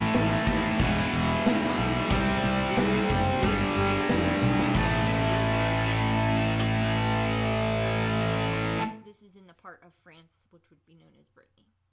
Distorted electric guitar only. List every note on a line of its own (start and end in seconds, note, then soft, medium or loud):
0.00 0.78 A2 medium
0.00 0.79 E3 medium
0.00 0.80 A3 loud
0.80 2.10 E2 medium
0.80 2.10 B2 medium
0.80 2.11 E3 medium
2.10 3.40 C3 medium
2.10 3.41 G3 medium
2.10 3.41 C4 medium
3.43 4.72 G2 medium
3.43 4.73 D3 medium
3.43 4.74 G3 medium
4.74 8.78 A2 medium
4.74 8.80 E3 medium
4.74 8.82 A3 loud